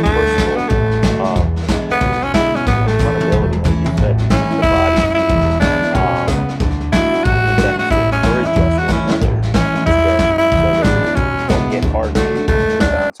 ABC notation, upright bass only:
X:1
M:4/4
L:1/8
Q:"Swing" 1/4=184
K:A
V:1 name="Upright bass" clef=bass
D,,3 z A,,,3 z | E,,3 z B,,,3 z | A,,,3 z E,,,3 z | A,,,3 z E,,,3 z |
E,,,3 z B,,, z C,, z | D,,3 z A,,,3 z | A,,,3 z E,,3 z | A,,,3 z E,,3 z |
E,,, z A,,, z B,,, z C,, z | D,,3 z C,, z D,, z |]